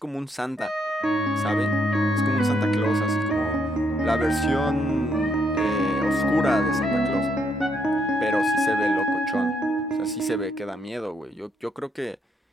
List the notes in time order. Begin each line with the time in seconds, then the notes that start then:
0.59 D#5
1.03 G#2 D#4 C#5
1.27 C#4
1.48 D#4 D#5
1.73 C#4
1.93 D#4 C#5
2.18 C#4
2.38 B3 B4
2.63 D#4
2.85 D#4 C#5
3.09 D#4
3.31 D#2 D#4 D#5
3.54 C#4
3.76 D#4
3.99 C#4 D#5
4.22 D#4 G5
4.44 D#4
4.67 C#4
4.89 D#4
5.12 D#4 D#5
5.34 D#4
5.57 C#2 D#4 C#5
5.79 C#4
6.02 D#4 D#5
6.24 C#4
6.46 D#4 C#5
6.69 C#4
6.83 E5
6.92 B3
7.14 C#4
7.37 C#4
7.60 C#4 F#5
7.73 G#5
7.85 D#4
8.09 C#4
8.33 D#4
8.58 C#4
8.82 D#4
9.08 C#4
9.35 B3
9.62 D#4
9.91 D#4
10.20 D#4